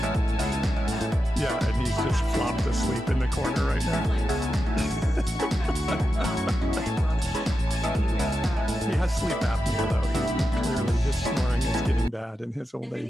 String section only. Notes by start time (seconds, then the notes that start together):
Already playing: C#5 G#5 A5
1.12 G4 E5 B5
3.07 C#5 G#5 A5
4.78 F#4 C#6
6.74 C#5 G#5 A5
8.92 G4 E5 B5
10.88 C#5 G#5 A5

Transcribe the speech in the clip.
Anyway, um, Yeah, and he's just flopped asleep in the corner right now. slightly alternate universe when it comes to that dog. I love it from my heart. Anyway, um, He has sleep apnea, though. He, he clearly his snoring is getting bad in his old if age.